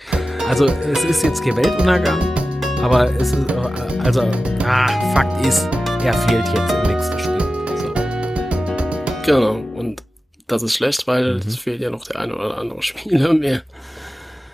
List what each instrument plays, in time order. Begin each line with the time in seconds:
0.12 upright bass D#2, nylon-string guitar D#3 C#4 F#4 A#4, pandeiro
0.27 pandeiro
0.39 cavaquinho A#4, pandeiro
0.52 nylon-string guitar C#4 F#4 A#4, pandeiro
0.68 upright bass D#2, nylon-string guitar A#2, pandeiro
0.82 pandeiro
0.95 nylon-string guitar C#4 F#4 A#4, cavaquinho B4, pandeiro
1.08 pandeiro
1.24 upright bass D#2, nylon-string guitar D#3 G#3 B3 F#4, pandeiro
1.38 pandeiro
1.51 pandeiro
1.64 upright bass D#2, nylon-string guitar G#3 B3 F#4, cavaquinho D#5, pandeiro
1.79 upright bass D#2, nylon-string guitar D#3, pandeiro
1.94 nylon-string guitar G#3 B3 F#4, pandeiro
2.05 cavaquinho C#5, pandeiro
2.20 upright bass D#2, nylon-string guitar G#3 B3 F#4, pandeiro
2.36 upright bass C#2, nylon-string guitar C#3, pandeiro
2.51 pandeiro
2.62 cavaquinho C#5, pandeiro
2.76 nylon-string guitar G#3 B3 F#4, pandeiro
2.91 upright bass C#2, nylon-string guitar G#2, pandeiro
3.07 pandeiro
3.20 nylon-string guitar G#3 B3 F#4, pandeiro
3.33 pandeiro
3.47 upright bass D#2, nylon-string guitar D#3 F#3 A#3 D#4, pandeiro
3.63 pandeiro
3.76 pandeiro
3.88 upright bass D#2, nylon-string guitar F#3 A#3 D#4, pandeiro
4.04 upright bass A#1, nylon-string guitar A#2, pandeiro
4.20 nylon-string guitar F#3 A#3 D#4, pandeiro
4.33 pandeiro
4.44 upright bass A#1, nylon-string guitar F#3 B3 D#4, pandeiro
4.60 upright bass G#1, nylon-string guitar G#2, tenor saxophone D#4, pandeiro
4.75 pandeiro
4.88 cavaquinho G#4, pandeiro
5.00 nylon-string guitar F#3 B3 D#4, pandeiro
5.16 upright bass F2, nylon-string guitar D#3, pandeiro
5.31 pandeiro
5.43 nylon-string guitar F#3 B3 D#4, cavaquinho A#4, pandeiro
5.57 pandeiro
5.71 upright bass A#1, nylon-string guitar A#2 F3 G#3 D4, tenor saxophone F4, pandeiro
5.86 cavaquinho D5, pandeiro
6.00 pandeiro
6.12 upright bass A#1, nylon-string guitar F3 G#3 D4, cavaquinho D#5, pandeiro
6.27 upright bass F2, nylon-string guitar F2, cavaquinho F5, pandeiro
6.43 nylon-string guitar F3 G#3 D4, pandeiro
6.56 cavaquinho D5, pandeiro
6.68 upright bass D2, nylon-string guitar A#3 C#4 F#4, cavaquinho D#5, pandeiro
6.83 upright bass D#2, nylon-string guitar D#3, tenor saxophone F#4, pandeiro
6.99 pandeiro
7.12 pandeiro
7.24 nylon-string guitar A#3 C#4 F#4, pandeiro
7.38 upright bass D#2, nylon-string guitar A#2, tenor saxophone G#4, pandeiro
7.54 pandeiro
7.67 nylon-string guitar A#3 C#4 F#4, pandeiro
7.80 pandeiro
7.95 upright bass A#1, nylon-string guitar D#3 A#3 C#4 F#4, tenor saxophone F#4, pandeiro
8.11 pandeiro
8.23 pandeiro
8.35 upright bass D#2, nylon-string guitar A#3 C#4 F#4, pandeiro
8.51 upright bass F2, nylon-string guitar A#2, tenor saxophone D#4, pandeiro
8.66 nylon-string guitar A#3 C#4 F#4, pandeiro
8.78 upright bass D#2, pandeiro
8.92 nylon-string guitar A#3 C#4 F#4, pandeiro
9.07 upright bass D#2, nylon-string guitar D#3 A#3 C#4 F#4, tenor saxophone F#4, cavaquinho D#5, pandeiro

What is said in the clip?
Also es ist jetzt kein Weltuntergang, aber es ist, also, na, Fakt ist, er fehlt jetzt im nächsten Spiel. So. Genau, und das ist schlecht, weil mhm. es fehlt ja noch der eine oder andere Spieler mehr.